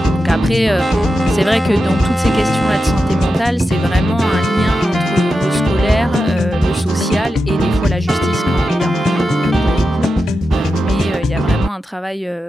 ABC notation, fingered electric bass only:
X:1
M:4/4
L:1/16
Q:"Swing 16ths" 1/4=123
K:Fmix
V:1 name="Fingered electric bass" clef=bass
F,,2 A,,3 E,, z F,,2 F,,2 z F,,2 F,,2 | F,,2 A,,3 E,, z F,,2 F,,2 z F,,2 F,,2 | F,,3 F,, z F,, z F,2 z F,2 D,2 C,, z | E,,2 z F,,2 E,,2 F,,2 z F,, z C,, z A,, z |
F,,3 F,, z F,, z F,2 z F,2 D,2 C,, z | E,,2 z F,,2 E,,2 F,,2 z F,, z C,, z A,, z |]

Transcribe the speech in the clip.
Donc après euh, c'est vrai que dans toutes ces questions-là de santé mentale, c'est vraiment un lien entre le scolaire, euh, le social et des fois la justice quand il y a, pour le coup. mais il y a vraiment un travail